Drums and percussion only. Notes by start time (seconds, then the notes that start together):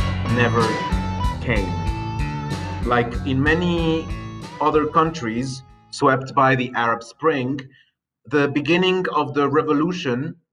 0.28 closed hi-hat
0.60 snare, closed hi-hat
0.92 kick, closed hi-hat
1.24 kick, closed hi-hat
1.56 kick, closed hi-hat
1.87 kick, closed hi-hat
2.19 kick, closed hi-hat
2.50 snare, closed hi-hat
2.83 kick, closed hi-hat
3.14 kick, closed hi-hat
3.46 kick, closed hi-hat
3.78 kick, closed hi-hat
4.10 kick, closed hi-hat
4.41 snare, closed hi-hat
4.74 kick, closed hi-hat
5.06 kick, closed hi-hat
5.37 kick, closed hi-hat
5.69 kick, closed hi-hat
6.01 kick, closed hi-hat
6.35 snare
6.49 snare
6.81 mid tom
6.96 floor tom
7.12 floor tom